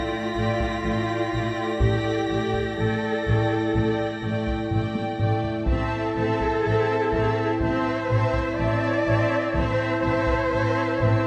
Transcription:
0.00 0.34 A2 medium
0.00 0.35 A3 soft
0.00 3.72 A3 soft
0.00 1.77 F4 medium
0.00 0.35 D5 soft
0.00 0.34 G5 soft
0.00 2.63 A#6 soft
0.00 2.63 B6 soft
0.35 0.43 A1 soft
0.35 0.83 A2 soft
0.35 0.83 A3 soft
0.35 0.83 D5 soft
0.35 0.83 G5 soft
0.60 taiko medium
0.84 0.92 A1 soft
0.84 1.31 A2 medium
0.84 1.31 A3 soft
0.84 1.32 D5 soft
0.84 1.31 G5 soft
1.32 1.41 A1 soft
1.32 1.79 A2 soft
1.32 1.80 A3 soft
1.32 1.80 D5 soft
1.32 1.79 G5 soft
1.80 1.89 A1 soft
1.80 2.28 A2 medium
1.80 2.28 A3 medium
1.80 2.77 G4 medium
1.80 2.28 D5 soft
1.80 2.28 G5 soft
1.80 taiko medium
2.29 2.38 A1 soft
2.29 2.76 A2 soft
2.29 2.77 A3 soft
2.29 2.77 D5 soft
2.29 2.76 G5 soft
2.53 taiko medium
2.63 4.19 A#6 soft
2.77 2.86 A1 soft
2.77 3.24 A2 soft
2.77 3.25 A3 soft
2.77 4.22 A4 medium
2.77 3.25 D5 soft
2.77 3.23 G5 soft
3.25 3.35 A1 soft
3.25 4.21 A2 medium
3.25 3.73 A3 soft
3.25 3.74 D5 soft
3.25 3.71 G5 soft
3.25 taiko medium
3.72 3.83 A1 soft
3.72 7.61 A3 soft
3.72 4.22 A3 soft
3.72 4.20 G5 soft
3.72 taiko medium
3.76 4.23 D5 soft
4.22 4.31 A1 soft
4.22 4.69 A2 soft
4.22 4.70 A3 soft
4.22 4.71 D5 soft
4.22 4.69 G5 soft
4.46 taiko medium
4.70 4.80 A1 soft
4.70 5.18 A2 medium
4.70 5.18 A3 soft
4.70 5.19 D5 soft
4.70 5.17 G5 soft
4.70 taiko low-mid medium
4.95 taiko high medium
5.19 5.28 A1 soft
5.19 5.67 A2 soft
5.19 5.67 A3 soft
5.19 5.67 D5 soft
5.19 5.66 G5 soft
5.19 taiko low-mid medium
5.43 taiko low medium
5.66 5.76 A1 medium
5.66 6.15 A2 medium
5.66 6.15 C4 medium
5.66 7.57 A4 medium
5.66 6.15 E5 soft
5.66 6.14 A5 medium
5.66 taiko medium
6.16 6.25 A1 soft
6.16 6.65 A2 soft
6.16 6.64 C4 soft
6.16 6.64 E5 soft
6.16 6.62 A5 soft
6.40 taiko medium
6.63 6.73 A1 soft
6.63 7.13 A2 soft
6.63 7.13 C4 medium
6.63 7.12 E5 soft
6.63 7.11 A5 soft
7.12 7.20 A1 soft
7.12 8.09 A2 medium
7.12 7.61 C4 soft
7.12 7.61 E5 soft
7.12 7.59 A5 soft
7.12 taiko medium
7.60 7.69 A1 medium
7.60 11.27 A3 soft
7.60 8.09 C4 medium
7.60 8.58 C5 medium
7.60 8.09 E5 soft
7.60 8.08 A5 soft
7.60 taiko medium
8.09 8.17 A1 soft
8.09 8.58 A2 soft
8.09 8.57 C4 soft
8.09 8.57 E5 medium
8.09 8.56 A5 soft
8.33 taiko medium
8.57 8.67 A1 soft
8.57 9.06 A2 medium
8.57 9.05 C4 soft
8.57 9.55 D5 medium
8.57 9.04 E5 soft
8.57 9.03 A5 medium
9.05 9.15 A1 medium
9.05 9.55 A2 soft
9.05 9.54 C4 medium
9.05 9.53 E5 soft
9.05 9.52 A5 soft
9.53 9.63 A1 medium
9.53 10.04 A2 medium
9.53 10.02 C4 medium
9.53 11.27 C5 medium
9.53 10.00 E5 medium
9.53 10.01 A5 medium
9.53 taiko medium
10.01 10.12 A1 medium
10.01 10.52 A2 soft
10.01 10.51 C4 soft
10.01 10.50 E5 soft
10.01 10.50 A5 medium
10.27 taiko medium
10.51 10.61 A1 soft
10.51 10.99 A2 soft
10.51 10.99 C4 soft
10.51 10.98 E5 soft
10.51 10.99 A5 soft
10.99 11.09 A1 medium
10.99 11.27 A2 medium
10.99 11.27 C4 soft
10.99 11.27 E5 soft
10.99 11.27 A5 soft
10.99 taiko medium

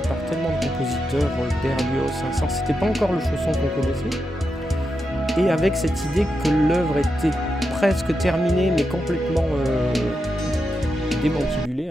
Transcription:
0.00 0.62 B3 medium
0.00 9.33 B3 medium
0.00 0.33 C#4 medium
0.00 9.33 E4 medium
0.00 0.10 G#4 medium
0.00 closed hi-hat medium
0.04 0.46 F#1 medium
0.04 2.36 F#2 medium
0.04 9.33 C#3 medium
0.04 4.67 F#3 medium
0.04 2.35 F#4 medium
0.04 0.35 D#5 loud
0.04 kick medium
0.33 0.91 E4 medium
0.33 0.65 E5 medium
0.33 closed hi-hat soft
0.48 0.76 F#1 medium
0.62 1.78 B3 soft
0.62 1.23 F#5 medium
0.62 snare medium
0.62 closed hi-hat medium
0.91 1.47 E1 medium
0.91 1.49 E4 medium
0.91 closed hi-hat soft
1.21 3.52 F#4 medium
1.21 1.50 E5 medium
1.21 kick medium
1.21 closed hi-hat medium
1.49 2.34 F#1 medium
1.49 2.07 E4 soft
1.49 1.82 A#5 medium
1.49 kick medium
1.49 closed hi-hat soft
1.78 2.94 B3 medium
1.78 2.40 G#5 medium
1.78 snare medium
1.78 closed hi-hat medium
2.08 2.66 E4 medium
2.08 closed hi-hat soft
2.37 2.79 F#1 medium
2.37 4.70 F#2 medium
2.37 4.68 G#4 medium
2.37 3.27 F#5 loud
2.37 kick loud
2.37 closed hi-hat medium
2.66 3.23 E4 medium
2.66 closed hi-hat soft
2.81 3.09 F#1 medium
2.95 4.11 B3 medium
2.95 snare medium
2.95 closed hi-hat medium
3.24 3.66 E1 medium
3.24 3.82 E4 soft
3.24 3.54 E5 medium
3.24 kick medium
3.24 closed hi-hat soft
3.53 4.76 F#4 medium
3.53 4.38 C#5 medium
3.53 kick medium
3.53 closed hi-hat medium
3.82 4.66 F#1 medium
3.82 4.40 E4 medium
3.82 kick medium
3.82 closed hi-hat soft
4.12 5.02 B3 medium
4.12 snare medium
4.12 closed hi-hat medium
4.41 4.99 E4 soft
4.41 kick medium
4.41 closed hi-hat soft
4.70 5.12 C#2 medium
4.70 7.02 C#3 medium
4.70 11.65 G#3 medium
4.70 9.33 G#4 medium
4.70 kick medium
4.70 closed hi-hat medium
4.99 5.56 C#4 medium
4.99 5.84 E5 loud
4.99 closed hi-hat soft
5.14 5.42 C#2 medium
5.28 6.45 B3 medium
5.28 snare medium
5.28 closed hi-hat medium
5.57 6.14 A#1 medium
5.57 6.15 C#4 soft
5.57 closed hi-hat soft
5.87 6.01 F#4 medium
5.87 7.08 G#5 loud
5.87 kick medium
5.87 closed hi-hat medium
6.01 8.18 G#4 soft
6.16 7.00 B1 medium
6.16 6.73 C#4 soft
6.16 kick medium
6.16 closed hi-hat soft
6.45 7.61 B3 medium
6.45 snare medium
6.45 closed hi-hat medium
6.74 7.31 C#4 soft
6.74 closed hi-hat soft
7.03 7.45 C#2 medium
7.03 9.36 C#3 medium
7.03 7.67 F#5 loud
7.03 kick loud
7.03 closed hi-hat medium
7.32 7.89 C#4 medium
7.32 closed hi-hat soft
7.47 7.75 C#2 medium
7.61 8.78 B3 medium
7.61 snare medium
7.61 closed hi-hat medium
7.65 8.83 E5 loud
7.91 8.32 B1 medium
7.91 8.48 C#4 medium
7.91 kick medium
7.91 closed hi-hat soft
8.20 10.52 G#4 medium
8.20 kick medium
8.20 closed hi-hat medium
8.49 9.33 C#2 medium
8.49 9.06 C#4 medium
8.49 kick medium
8.49 closed hi-hat soft
8.78 9.94 B3 medium
8.78 9.41 B4 medium
8.78 snare medium
8.78 closed hi-hat medium
9.07 9.42 C#4 soft
9.07 closed hi-hat soft
9.36 9.78 B1 medium
9.36 11.65 D#3 medium
9.36 11.65 B3 medium
9.36 11.65 F#4 medium
9.36 11.65 G#4 medium
9.36 9.70 C#5 loud
9.36 kick loud
9.36 closed hi-hat medium
9.65 10.23 D#4 medium
9.65 9.96 D#5 medium
9.65 closed hi-hat soft
9.80 10.08 B1 medium
9.95 11.10 G#3 medium
9.95 10.56 D#5 medium
9.95 snare medium
9.95 closed hi-hat medium
10.24 10.79 G#1 medium
10.24 10.38 C#4 medium
10.24 closed hi-hat soft
10.38 10.80 D#4 soft
10.53 11.65 F#4 medium
10.53 10.86 C#5 medium
10.53 kick medium
10.53 closed hi-hat medium
10.82 11.65 A#1 medium
10.82 11.38 D#4 medium
10.82 11.44 B4 medium
10.82 kick medium
10.82 closed hi-hat soft
11.11 11.65 G#3 medium
11.11 snare medium
11.11 closed hi-hat medium
11.40 11.65 D#4 soft
11.40 11.65 D#5 medium
11.40 closed hi-hat soft

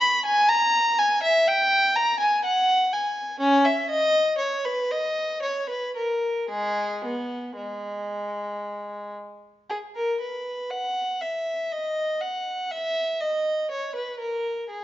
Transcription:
0.00 0.24 B5 loud
0.26 0.49 G#5 loud
0.49 0.98 A#5 loud
0.99 1.23 G#5 loud
1.23 1.47 E5 loud
1.48 1.96 G5 loud
1.96 2.20 A#5 loud
2.20 2.44 G#5 loud
2.45 2.93 F#5 loud
2.93 3.42 G#5 medium
3.40 3.65 C#4 loud
3.65 3.90 E5 medium
3.90 4.39 D#5 loud
4.38 4.64 C#5 loud
4.65 4.91 B4 medium
4.91 5.43 D#5 medium
5.42 5.69 C#5 medium
5.69 5.95 B4 medium
5.96 6.48 A#4 medium
6.49 6.99 G#3 medium
6.49 7.02 G#4 medium
7.04 7.57 B3 medium
7.57 9.14 G#3 medium
9.70 9.78 G#4 medium
9.96 10.20 A#4 medium
10.20 10.69 B4 medium
10.70 11.20 F#5 medium
11.21 11.71 E5 medium
11.72 12.21 D#5 medium
12.22 12.71 F#5 medium
12.71 13.20 E5 medium
13.21 13.70 D#5 medium
13.71 13.95 C#5 medium
13.95 14.19 B4 medium
14.20 14.68 A#4 medium
14.70 14.83 G#4 medium

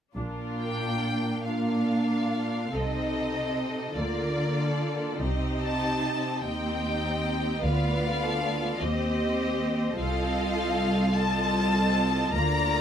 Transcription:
0.16 0.99 A#1 soft
0.16 2.69 A#2 soft
0.16 1.42 D4 soft
0.16 1.42 F4 soft
0.16 1.42 A#4 soft
0.60 1.43 G5 soft
1.46 2.71 D4 soft
1.46 2.71 F4 soft
1.46 2.71 A#4 soft
1.46 2.74 F5 soft
2.72 3.50 C2 soft
2.72 3.93 C3 soft
2.72 3.93 C4 soft
2.72 3.96 D#4 soft
2.72 3.93 A4 soft
2.72 3.97 D#5 medium
3.95 4.75 D2 soft
3.95 5.18 D3 soft
3.95 5.18 A#3 soft
3.95 5.18 F4 soft
3.95 4.58 A#4 soft
3.95 5.20 D5 soft
3.95 5.21 D5 soft
4.60 5.21 A4 soft
5.19 5.98 C2 soft
5.19 6.43 C3 soft
5.19 6.40 C4 soft
5.19 6.43 D#4 soft
5.19 6.42 G4 soft
5.19 6.41 D#5 soft
5.62 6.39 A5 medium
6.43 7.63 D#2 soft
6.43 7.61 C4 soft
6.43 7.61 D#4 soft
6.43 7.61 G4 soft
6.43 7.61 D#5 soft
6.43 7.63 G5 soft
7.62 8.38 D2 soft
7.62 8.80 D2 soft
7.62 8.80 B3 soft
7.62 8.82 F4 soft
7.62 8.21 B4 soft
7.62 8.82 D5 soft
7.62 8.80 F5 medium
8.22 8.82 A4 soft
8.81 9.55 D#2 soft
8.81 9.96 D#2 soft
8.81 9.96 C4 soft
8.81 9.98 G4 soft
8.81 9.98 C5 soft
8.81 9.98 D#5 medium
9.97 10.72 C2 soft
9.97 12.29 C2 soft
9.97 11.14 C4 soft
9.97 11.14 F4 soft
9.97 11.14 A4 soft
9.97 11.15 D#5 soft
9.97 11.14 F5 medium
11.16 12.32 C4 soft
11.16 12.32 F4 soft
11.16 12.31 A4 soft
11.16 12.31 D#5 soft
11.16 12.33 A5 medium
12.32 12.81 D2 soft
12.32 12.81 A#3 soft
12.32 12.81 F4 soft
12.32 12.81 A#4 soft
12.32 12.81 D5 soft
12.32 12.81 A#5 medium

